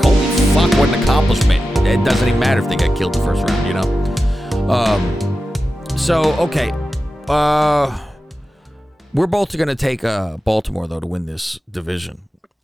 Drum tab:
HH |xxxxxxxx|xxxxxxxx|xxxxxxxx|xxxxxxxx|
SD |--o---o-|--o---o-|--o---o-|--o---o-|
BD |o---oo--|o---oo--|o---oo--|o---oo--|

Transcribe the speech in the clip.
holy fuck, what an accomplishment! It doesn't even matter if they got killed the first round, you know. Um, so okay, uh, we're both going to take uh Baltimore though to win this division.